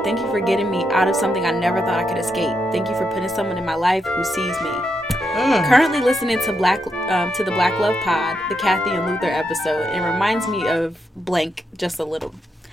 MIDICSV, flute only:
0, 0, Header, 1, 2, 480
1, 0, Start_track
1, 0, Key_signature, -1, "minor"
1, 0, Tempo, 587659
1, 828, Tempo, 607287
1, 1310, Time_signature, 4, 2, 24, 8
1, 3228, Tempo, 574163
1, 6588, Tempo, 563910
1, 8883, End_track
2, 0, Start_track
2, 0, Title_t, "Flute"
2, 0, Program_c, 0, 73
2, 0, Note_on_c, 0, 82, 60
2, 334, Note_off_c, 0, 82, 0
2, 339, Note_on_c, 0, 82, 64
2, 1311, Note_on_c, 0, 81, 56
2, 1322, Note_off_c, 0, 82, 0
2, 1793, Note_off_c, 0, 81, 0
2, 1798, Note_on_c, 0, 81, 57
2, 2269, Note_off_c, 0, 81, 0
2, 2277, Note_on_c, 0, 81, 52
2, 2979, Note_off_c, 0, 81, 0
2, 3229, Note_on_c, 0, 86, 73
2, 4159, Note_off_c, 0, 86, 0
2, 4189, Note_on_c, 0, 81, 77
2, 4674, Note_on_c, 0, 79, 58
2, 4687, Note_off_c, 0, 81, 0
2, 5145, Note_off_c, 0, 79, 0
2, 5150, Note_on_c, 0, 77, 58
2, 5619, Note_off_c, 0, 77, 0
2, 5628, Note_on_c, 0, 81, 54
2, 5864, Note_off_c, 0, 81, 0
2, 5875, Note_on_c, 0, 82, 44
2, 5929, Note_off_c, 0, 82, 0
2, 6106, Note_on_c, 0, 84, 70
2, 7550, Note_on_c, 0, 82, 60
2, 7563, Note_off_c, 0, 84, 0
2, 8039, Note_on_c, 0, 81, 61
2, 8052, Note_off_c, 0, 82, 0
2, 8521, Note_on_c, 0, 84, 67
2, 8534, Note_off_c, 0, 81, 0
2, 8824, Note_off_c, 0, 84, 0
2, 8883, End_track
0, 0, End_of_file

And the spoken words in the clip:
Thank you for getting me out of something i never thought i could escape. Thank you for putting someone in my life who sees me. Mm. currently listening to black um, to the black love pod the kathy and luther episode and it reminds me of blank just a little.